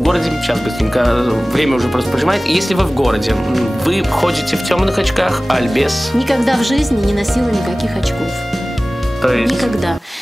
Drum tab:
CC |x---------------|----------------|----------------|----------------|
HH |--xxx-x-xxx-x-x-|x-x-x-x-x-x-x-x-|x-xxx-x-xxx-x-x-|x-x-x-x-x-x-x-x-|
SD |----o------oo---|----o------oo---|----o------oo---|----o------oo---|
BD |o-----o-o-------|------o-o-o-----|o-----o-o-------|------o-o-o-----|

CC |----------------|
HH |x-xxx-x-xxx-x-x-|
SD |----o-------o---|
BD |o-----o-o-------|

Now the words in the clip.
городе, сейчас быстренько, время уже просто прожимает, если вы в городе, вы ходите в темных очках, аль без? Никогда в жизни не носила никаких очков. То есть... Никогда.